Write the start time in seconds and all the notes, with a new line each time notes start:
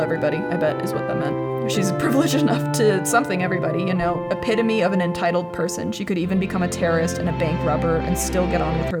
Already playing: B2 D4 F4 B4 G#5
0.13 G#4 B4 G5
0.31 F4
0.41 G#5
0.49 D4
0.66 C3 E4 A4 G5
0.85 C4
0.94 G4
1.02 E4
1.20 E4 G4 C5
1.38 E4
1.47 G4
1.56 C4
1.74 D3 F4 A4 F5
1.93 D4
2.02 G4
2.11 F4
2.28 E4 A4 A5
2.47 F4
2.56 D4
2.65 D4
2.82 D3 D4 B4 G5
3.01 D4
3.10 F5
3.20 D4 F4
3.38 C3 E4 C5 E5
3.57 A#3
3.67 D5
3.76 D4 E4
3.95 F3 F4 C5 A5
4.15 C4
4.34 F4
4.53 A4
4.72 F4
4.92 C4
5.11 A3
5.30 C4
5.50 F4
5.68 A4
5.87 F4
6.06 C4
6.23 F1 F2 F3 A3 C4 F4
6.42 C4
6.59 A4
6.75 F4 C5
6.94 A4
7.11 F4
7.26 C2 C3 G3 E4 C5 A5
7.45 C4
7.62 G4
7.78 C5 G5
7.97 G4
8.14 E4
8.30 C3 A#3 A#4 G5
8.48 A#3
8.65 E4
8.82 G4 A#4 E5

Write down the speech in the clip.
everybody i bet is what that meant she's privileged enough to something everybody you know epitome of an entitled person she could even become a terrorist and a bank robber and still get on with her